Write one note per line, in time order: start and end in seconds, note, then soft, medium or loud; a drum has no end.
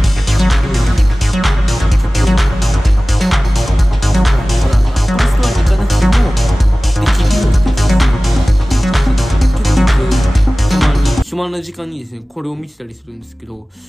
0.00 0.21 G#1 loud
0.00 0.08 G#2 loud
0.00 kick loud
0.00 closed hi-hat medium
0.00 crash medium
0.04 tambourine medium
0.16 0.20 G#2 medium
0.16 snare medium
0.27 0.56 G#1 loud
0.27 0.37 G#2 loud
0.27 snare soft
0.27 open hi-hat loud
0.27 tambourine medium
0.39 0.49 F#3 loud
0.39 closed hi-hat soft
0.39 closed hi-hat medium
0.51 0.61 C#3 medium
0.51 kick loud
0.51 snare loud
0.51 clap loud
0.51 closed hi-hat medium
0.51 tambourine medium
0.63 0.92 G#1 medium
0.63 0.67 A#2 medium
0.74 0.84 A#2 medium
0.74 open hi-hat medium
0.74 open hi-hat loud
0.86 0.93 F#2 medium
0.86 closed hi-hat medium
0.98 1.06 G#2 loud
0.98 1.02 G#2 loud
0.98 kick loud
0.98 closed hi-hat medium
0.98 tambourine medium
1.10 1.14 G#2 medium
1.10 snare soft
1.21 1.31 G#2 loud
1.21 kick medium
1.21 snare soft
1.21 open hi-hat loud
1.21 tambourine medium
1.33 1.43 F#3 loud
1.33 closed hi-hat soft
1.45 1.74 G#1 medium
1.45 1.55 C#3 medium
1.45 kick loud
1.45 snare loud
1.45 clap loud
1.45 closed hi-hat soft
1.45 tambourine medium
1.57 1.60 A#2 medium
1.68 1.78 A#2 medium
1.68 open hi-hat loud
1.68 tambourine medium
1.80 2.09 G#1 medium
1.80 1.86 F#2 medium
1.80 snare medium
1.80 closed hi-hat medium
1.91 1.95 G#2 loud
1.91 kick loud
1.91 closed hi-hat medium
1.91 tambourine medium
2.04 2.07 G#2 medium
2.15 2.44 G#1 loud
2.15 2.25 G#2 loud
2.15 open hi-hat loud
2.15 tambourine medium
2.27 2.36 F#3 loud
2.27 closed hi-hat soft
2.27 closed hi-hat medium
2.38 2.48 C#3 medium
2.38 kick loud
2.38 snare loud
2.38 clap loud
2.38 closed hi-hat medium
2.38 tambourine medium
2.50 2.79 G#1 medium
2.50 2.54 A#2 medium
2.62 2.72 A#2 medium
2.62 open hi-hat loud
2.62 tambourine medium
2.74 2.80 F#2 medium
2.74 closed hi-hat medium
2.85 2.89 G#2 loud
2.85 2.93 G#2 loud
2.85 kick loud
2.85 snare loud
2.85 closed hi-hat medium
2.85 tambourine medium
2.97 3.01 G#2 medium
3.08 3.19 G#2 loud
3.08 kick medium
3.08 open hi-hat loud
3.08 tambourine medium
3.20 3.30 F#3 loud
3.20 snare loud
3.20 closed hi-hat soft
3.20 tambourine medium
3.32 3.61 G#1 medium
3.32 3.42 C#3 medium
3.32 kick loud
3.32 clap loud
3.32 closed hi-hat soft
3.44 3.48 A#2 medium
3.44 tambourine medium
3.56 3.66 A#2 medium
3.56 open hi-hat loud
3.56 tambourine medium
3.68 3.96 G#1 medium
3.68 3.74 F#2 medium
3.68 closed hi-hat medium
3.79 3.83 G#2 loud
3.79 kick loud
3.79 closed hi-hat medium
3.79 tambourine medium
3.91 3.95 G#2 medium
3.91 snare soft
4.02 4.31 G#1 loud
4.02 4.12 G#2 loud
4.02 snare soft
4.02 open hi-hat loud
4.02 tambourine medium
4.14 4.24 F#3 loud
4.14 closed hi-hat soft
4.25 4.36 C#3 medium
4.25 kick loud
4.25 snare loud
4.25 clap loud
4.25 closed hi-hat medium
4.25 tambourine medium
4.38 4.67 G#1 medium
4.38 4.42 A#2 medium
4.49 4.59 A#2 medium
4.49 open hi-hat loud
4.49 open hi-hat medium
4.61 4.68 F#2 medium
4.61 closed hi-hat soft
4.73 4.77 G#2 loud
4.73 4.81 G#2 loud
4.73 kick loud
4.73 closed hi-hat medium
4.73 tambourine medium
4.85 4.89 G#2 medium
4.85 snare soft
4.96 5.06 G#2 loud
4.96 kick medium
4.96 snare soft
4.96 open hi-hat loud
4.96 tambourine medium
5.08 5.18 F#3 loud
5.08 closed hi-hat soft
5.19 5.49 G#1 medium
5.19 5.30 C#3 medium
5.19 kick loud
5.19 snare loud
5.19 clap loud
5.19 closed hi-hat soft
5.19 tambourine medium
5.32 5.35 A#2 medium
5.43 5.53 A#2 medium
5.43 open hi-hat loud
5.43 tambourine medium
5.55 5.84 G#1 medium
5.55 5.61 F#2 medium
5.55 snare medium
5.55 closed hi-hat medium
5.66 5.70 G#2 loud
5.66 kick loud
5.66 closed hi-hat medium
5.66 tambourine medium
5.78 5.82 G#2 medium
5.90 6.19 G#1 loud
5.90 6.00 G#2 loud
5.90 open hi-hat loud
5.90 tambourine medium
6.02 6.11 F#3 loud
6.02 closed hi-hat soft
6.13 6.23 C#3 medium
6.13 kick loud
6.13 snare loud
6.13 clap loud
6.13 closed hi-hat medium
6.13 tambourine medium
6.25 6.54 G#1 medium
6.25 6.29 A#2 medium
6.37 6.47 A#2 medium
6.37 open hi-hat loud
6.37 tambourine medium
6.49 6.55 F#2 medium
6.49 closed hi-hat soft
6.60 6.68 G#2 loud
6.60 6.64 G#2 loud
6.60 kick loud
6.60 closed hi-hat medium
6.60 tambourine medium
6.72 6.76 G#2 medium
6.84 6.90 G#2 medium
6.84 kick medium
6.84 open hi-hat loud
6.84 tambourine medium
6.96 7.05 G#2 loud
6.96 closed hi-hat soft
7.07 7.36 G#1 loud
7.07 7.11 G#3 medium
7.07 kick loud
7.07 snare medium
7.07 clap loud
7.07 closed hi-hat soft
7.07 tambourine medium
7.12 snare medium
7.12 tambourine medium
7.19 7.29 G#2 medium
7.19 snare medium
7.19 tambourine medium
7.24 snare medium
7.24 tambourine medium
7.30 7.44 G#3 medium
7.30 open hi-hat loud
7.30 tambourine medium
7.43 7.71 G#1 loud
7.43 7.52 G#2 medium
7.43 closed hi-hat soft
7.54 7.58 G#2 loud
7.54 kick loud
7.54 closed hi-hat medium
7.54 tambourine medium
7.66 7.70 G#2 medium
7.66 snare soft
7.66 high conga medium
7.77 8.06 G#1 loud
7.77 7.87 G#2 loud
7.77 snare soft
7.77 open hi-hat loud
7.77 tambourine medium
7.89 7.99 F#3 loud
7.89 closed hi-hat soft
8.00 8.11 C#3 medium
8.00 kick loud
8.00 snare loud
8.00 clap loud
8.00 closed hi-hat medium
8.00 tambourine medium
8.00 high conga medium
8.13 8.42 G#1 medium
8.13 8.17 A#2 medium
8.24 8.34 A#2 medium
8.24 open hi-hat medium
8.24 open hi-hat loud
8.36 8.43 F#2 medium
8.36 closed hi-hat soft
8.36 high conga medium
8.48 8.56 G#2 loud
8.48 8.52 G#2 loud
8.48 kick loud
8.48 closed hi-hat medium
8.48 tambourine medium
8.59 8.64 G#2 medium
8.59 snare soft
8.70 8.81 G#2 loud
8.70 kick medium
8.70 snare soft
8.70 open hi-hat loud
8.70 tambourine medium
8.70 high conga medium
8.83 8.93 F#3 loud
8.83 closed hi-hat soft
8.94 9.24 G#1 medium
8.94 9.05 C#3 medium
8.94 kick loud
8.94 snare loud
8.94 clap loud
8.94 closed hi-hat soft
8.94 tambourine medium
9.07 9.10 A#2 medium
9.07 high conga medium
9.18 9.28 A#2 medium
9.18 open hi-hat loud
9.18 tambourine medium
9.30 9.59 G#1 medium
9.30 9.36 F#2 medium
9.30 snare medium
9.30 closed hi-hat soft
9.41 9.45 G#2 loud
9.41 kick loud
9.41 closed hi-hat medium
9.41 tambourine medium
9.41 high conga medium
9.53 9.57 G#2 medium
9.65 9.94 G#1 loud
9.65 9.75 G#2 loud
9.65 open hi-hat loud
9.65 tambourine medium
9.76 9.86 F#3 loud
9.76 closed hi-hat soft
9.76 closed hi-hat medium
9.76 high conga medium
9.88 9.98 C#3 medium
9.88 kick loud
9.88 snare loud
9.88 clap loud
9.88 closed hi-hat medium
9.88 tambourine medium
10.00 10.29 G#1 medium
10.00 10.04 A#2 medium
10.11 10.22 A#2 medium
10.11 open hi-hat loud
10.11 tambourine medium
10.11 high conga medium
10.24 10.30 F#2 medium
10.24 closed hi-hat soft
10.35 10.39 G#2 loud
10.35 10.43 G#2 loud
10.35 kick loud
10.35 snare loud
10.35 closed hi-hat medium
10.35 tambourine medium
10.47 10.51 G#2 medium
10.47 high conga medium
10.59 10.69 G#2 loud
10.59 kick medium
10.59 open hi-hat loud
10.59 tambourine medium
10.70 10.80 F#3 loud
10.70 snare loud
10.70 closed hi-hat soft
10.70 tambourine medium
10.82 11.11 G#1 medium
10.82 10.92 C#3 medium
10.82 kick loud
10.82 clap loud
10.82 closed hi-hat soft
10.82 high conga medium
10.94 10.98 A#2 medium
10.94 tambourine medium
11.05 11.15 A#2 medium
11.05 open hi-hat loud
11.05 tambourine medium
11.17 11.22 G#1 medium
11.17 11.22 F#2 medium
11.17 closed hi-hat soft
11.17 high conga medium